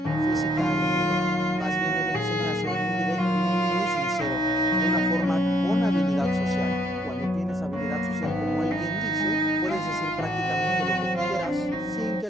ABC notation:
X:1
M:4/4
L:1/16
Q:1/4=59
K:Ebm
V:1 name="Cello"
E2 F4 G2 A2 G2 F4 | ^D4 _D4 =B,4 z2 _B,2 | C2 E4 F2 ^F4 =F =D E2 |]
V:2 name="Harp"
[E,,,E,,G,B,E] B, G, B, G, B, G, B, B,, B, G, B, G, B, G, B, | =B,,, =B, ^F, B, F, B, F, B, ^F,, B, F, B, F, B, F, B, | A,,, C A, C A, C A, C =A,,, =C ^F, C F, C F, C |]